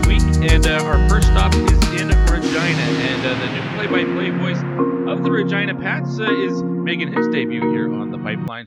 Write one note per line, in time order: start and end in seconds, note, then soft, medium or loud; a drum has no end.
0.00 0.39 D#2 loud
0.00 2.37 A#2 medium
0.00 2.37 D#3 medium
0.00 2.41 D#3 medium
0.00 2.37 F#3 medium
0.00 0.45 A#3 loud
0.00 0.62 D#4 medium
0.00 2.37 D#4 loud
0.00 0.45 D#4 medium
0.00 0.62 F#4 medium
0.00 0.45 F#4 medium
0.00 2.39 G#4 medium
0.00 0.64 A#4 medium
0.00 kick loud
0.00 closed hi-hat medium
0.00 maracas medium
0.04 0.46 A#4 loud
0.19 maracas medium
0.33 maracas medium
0.49 0.60 F#2 medium
0.49 0.65 A#3 medium
0.49 0.66 D#4 medium
0.49 0.66 F#4 medium
0.49 0.66 A#4 medium
0.49 kick medium
0.49 maracas medium
0.63 1.21 D#4 medium
0.63 0.92 F#4 medium
0.63 1.23 A#4 medium
0.63 closed hi-hat medium
0.63 maracas medium
0.79 maracas medium
0.93 1.16 A#1 loud
0.93 1.22 F#4 medium
1.09 maracas medium
1.22 1.58 D#2 loud
1.22 1.81 D#4 medium
1.22 2.10 F#4 medium
1.22 2.98 A#4 medium
1.22 kick loud
1.22 closed hi-hat medium
1.22 maracas medium
1.38 maracas medium
1.52 1.70 A#3 medium
1.52 1.70 D#4 medium
1.52 1.70 F#4 medium
1.52 1.70 A#4 medium
1.52 snare medium
1.52 maracas medium
1.68 1.79 D#2 medium
1.68 kick medium
1.68 cross-stick loud
1.68 maracas medium
1.82 2.48 D#4 medium
1.82 cross-stick medium
1.82 snare loud
1.82 closed hi-hat medium
1.82 maracas medium
1.98 maracas medium
2.12 2.35 G#1 loud
2.12 2.48 F#4 medium
2.12 kick loud
2.12 maracas medium
2.27 high timbale medium
2.27 maracas medium
2.41 7.13 C#3 medium
2.41 7.13 F3 medium
2.41 7.13 A#3 medium
2.41 2.83 C4 medium
2.41 2.83 C#4 medium
2.41 7.12 F4 medium
2.41 2.83 F4 medium
2.41 2.83 A#4 medium
2.41 4.77 C5 medium
2.41 downlifter medium
2.87 3.03 C4 medium
2.87 3.03 C#4 medium
2.87 3.03 F4 medium
2.87 3.04 A#4 medium
3.90 4.08 C4 medium
3.90 4.08 C#4 medium
3.90 4.08 F4 medium
3.90 4.08 A#4 medium
4.79 5.20 C4 medium
4.79 5.21 C#4 medium
4.79 5.21 F4 medium
4.79 5.21 A#4 loud
5.24 5.41 C4 medium
5.24 5.41 C#4 medium
5.24 5.41 F4 medium
5.24 5.41 A#4 medium
6.27 6.45 C4 medium
6.27 6.45 C#4 medium
6.27 6.45 F4 medium
6.27 6.46 A#4 medium
7.16 8.48 A#2 medium
7.16 8.48 D#3 medium
7.16 8.48 F#3 medium
7.16 7.58 A#3 medium
7.16 7.58 D#4 medium
7.16 8.48 D#4 medium
7.16 7.58 F#4 medium
7.16 8.48 F#4 medium
7.16 7.58 A#4 loud
7.62 7.78 A#3 medium
7.62 7.79 D#4 medium
7.62 7.79 F#4 medium
7.62 7.79 A#4 medium